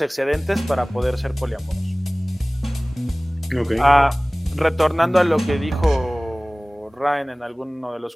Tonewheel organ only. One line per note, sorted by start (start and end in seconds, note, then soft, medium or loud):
0.33 0.86 E2 medium
0.90 1.01 G#2 medium
1.02 1.54 C#2 medium
1.59 1.70 D#2 medium
1.71 2.37 F#2 medium
2.40 2.93 B1 medium
2.96 3.08 B2 medium
3.09 3.74 E2 medium
3.78 4.30 B1 medium
4.33 4.45 F2 medium
4.46 4.98 E2 medium
5.02 5.14 B2 medium
5.14 5.67 G2 medium
5.70 5.82 F2 medium
5.84 6.04 E2 medium